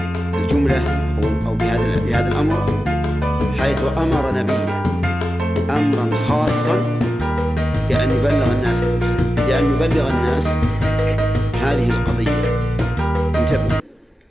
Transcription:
Already playing: fingered electric bass F2, grand piano F3 F5
0.00 grand piano F4
0.15 high bongo, high conga, maracas
0.32 grand piano A3 A4 C5, high bongo, high conga, maracas
0.50 fingered electric bass D2, high bongo, low bongo, high conga, maracas
0.68 grand piano F3 F4 F5, high bongo, high conga, maracas
0.86 grand piano F3 F4 F5, high bongo, high conga, maracas
1.05 high conga
1.23 grand piano A3 A4 C5, high bongo, high conga, maracas
1.40 fingered electric bass A1, high bongo, high conga, maracas
1.59 grand piano F3 F4 F5, high bongo, high conga, maracas
1.77 grand piano A3 A4 C5, high bongo, high conga
1.95 fingered electric bass G1, high bongo, low bongo, high conga, maracas
2.13 grand piano F3 F4 F5, high bongo, high conga, maracas
2.31 high bongo, high conga, maracas
2.50 grand piano B3 B4 D5, high conga, maracas
2.68 high bongo, high conga, maracas
2.86 fingered electric bass D2, grand piano F3 F4 F5, high bongo, high conga, maracas
3.04 high bongo, high conga, maracas
3.22 grand piano B3 B4 D5, high bongo, high conga, maracas
3.40 fingered electric bass C2, high bongo, low bongo, high conga, maracas
3.58 grand piano D#3 D#4 D#5, high bongo, high conga, maracas
3.77 grand piano D#3 D#4 D#5, high bongo, maracas
3.95 high conga
4.12 grand piano G3 G4 A#4, high bongo, high conga, maracas
4.31 fingered electric bass G2, high bongo, high conga, maracas
4.48 grand piano D#3 D#4 D#5, high bongo, high conga, maracas
4.67 grand piano G3 G4 A#4, high bongo, high conga
4.84 fingered electric bass F2, high bongo, low bongo, high conga, maracas
5.03 grand piano F3 F4 F5, high bongo, high conga, maracas
5.20 high bongo, high conga, maracas
5.39 grand piano A3 A4 C5, high conga, maracas
5.56 high bongo, high conga, maracas
5.74 fingered electric bass A2, grand piano F3 F4 F5, high bongo, high conga, maracas
5.92 high bongo, high conga, maracas
6.11 grand piano A3 A4 C5, low bongo, high conga
6.28 fingered electric bass A#2, high conga, maracas
6.46 grand piano D3 D4 D5, low bongo, high conga, maracas
6.65 grand piano D3 D4 D5, cowbell, high conga, maracas
6.83 high conga, maracas
7.01 grand piano F3 F4 A#4, cowbell, high conga, maracas
7.19 fingered electric bass D#2, grand piano G3 G4 A#4, cowbell, high conga, maracas
7.37 cowbell, high conga, maracas
7.56 grand piano D#3 D#4 D#5, high conga
7.74 fingered electric bass G#1, cowbell, high conga, maracas
7.92 grand piano D#3 D#4 D#5, cowbell, high conga, maracas
8.10 cowbell, high conga, maracas
8.28 grand piano D#3 D#4 D#5, high conga, maracas
8.46 cowbell, high conga, maracas
8.64 fingered electric bass A#1, grand piano F3 F4 A#4, cowbell, high conga, maracas
8.82 cowbell, high conga, maracas
9.00 grand piano F3 F4 A#4, high conga, maracas
9.18 fingered electric bass A#1, cowbell, high conga, maracas
9.37 grand piano D3 D4 D5, cowbell, high conga, maracas
9.54 grand piano D3 D4 D5, cowbell, high conga, maracas
9.73 high conga, maracas
9.91 grand piano F3 F4 A#4, cowbell, high conga, maracas
10.09 fingered electric bass D#2, grand piano G3 G4 A#4, cowbell, high conga, maracas
10.27 cowbell, high conga, maracas
10.45 grand piano D#3 D#4 D#5, high conga, maracas
10.62 fingered electric bass G#1, cowbell, high conga, maracas
10.81 grand piano D#3 D#4 D#5, cowbell, high conga, maracas
10.99 cowbell, high conga, maracas
11.17 grand piano D#3 D#4 D#5, high conga
11.35 cowbell, high conga, maracas
11.53 fingered electric bass A#1, grand piano F3 F4 A#4, cowbell, high conga, maracas
11.71 cowbell, high conga, maracas
11.88 grand piano F3 F4 A#4, high conga, maracas
12.06 fingered electric bass A#1, cowbell, high conga, maracas
12.25 grand piano D3 D4 D5, cowbell, maracas
12.42 grand piano D3 D4 D5, cowbell, high conga, maracas
12.61 high conga, maracas
12.79 grand piano F3 F4 A#4, cowbell, high conga, maracas
12.97 fingered electric bass D#2, grand piano G3 G4 A#4, cowbell, high conga, maracas
13.15 cowbell, high conga, maracas
13.32 grand piano D#3 D#4 D#5, high conga, maracas
13.50 fingered electric bass G#1, cowbell, high conga, maracas
13.68 grand piano D#3 D#4 D#5, cowbell, high conga, maracas

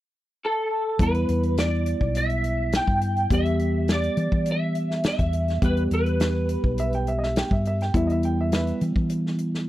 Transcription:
0.45 clean electric guitar A4
0.99 fingered electric bass E2, tine electric piano G3 B3 E4, clean electric guitar B4, kick, closed hi-hat
1.14 closed hi-hat
1.29 fingered electric bass E2, closed hi-hat
1.43 closed hi-hat
1.57 clean electric guitar D5, snare, closed hi-hat
1.86 closed hi-hat
2.01 fingered electric bass B1, kick
2.15 clean electric guitar E5, closed hi-hat
2.30 closed hi-hat
2.44 closed hi-hat
2.72 clean electric guitar G5, snare, closed hi-hat
2.87 fingered electric bass G2, kick
3.01 closed hi-hat
3.16 closed hi-hat
3.30 fingered electric bass E2, tine electric piano G3 B3 G4, clean electric guitar E5, kick, closed hi-hat
3.46 closed hi-hat
3.59 closed hi-hat
3.88 clean electric guitar D5, snare, closed hi-hat
4.03 closed hi-hat
4.17 fingered electric bass E3, closed hi-hat
4.32 fingered electric bass E3, kick
4.46 closed hi-hat
4.51 clean electric guitar E5
4.75 closed hi-hat
4.91 snare
5.04 clean electric guitar E5, snare, closed hi-hat
5.19 fingered electric bass E2, kick, closed hi-hat
5.33 closed hi-hat
5.48 snare, closed hi-hat
5.62 fingered electric bass E2, tine electric piano G3 B3 G4, clean electric guitar B4, kick, closed hi-hat
5.77 closed hi-hat
5.91 fingered electric bass E2, clean electric guitar B4, closed hi-hat
6.06 closed hi-hat
6.20 snare, closed hi-hat
6.49 closed hi-hat
6.64 fingered electric bass B1, kick
6.78 upright piano E5, closed hi-hat
6.93 upright piano G5, closed hi-hat
7.07 upright piano E5, closed hi-hat
7.19 upright piano D#5
7.23 upright piano E5, snare
7.36 upright piano G5, snare, closed hi-hat
7.51 fingered electric bass G2, upright piano E5, kick
7.65 upright piano E5, closed hi-hat
7.81 upright piano G5, snare, closed hi-hat
7.94 fingered electric bass E2, tine electric piano G3 B3 E4, upright piano E5, kick, closed hi-hat
8.07 upright piano D#5, closed hi-hat
8.12 upright piano E5
8.23 upright piano G5, closed hi-hat
8.41 upright piano E5
8.52 upright piano B4 E5, snare, closed hi-hat
8.67 closed hi-hat
8.81 fingered electric bass E3, closed hi-hat
8.96 fingered electric bass E3, kick
9.10 closed hi-hat
9.26 snare
9.38 closed hi-hat
9.55 snare

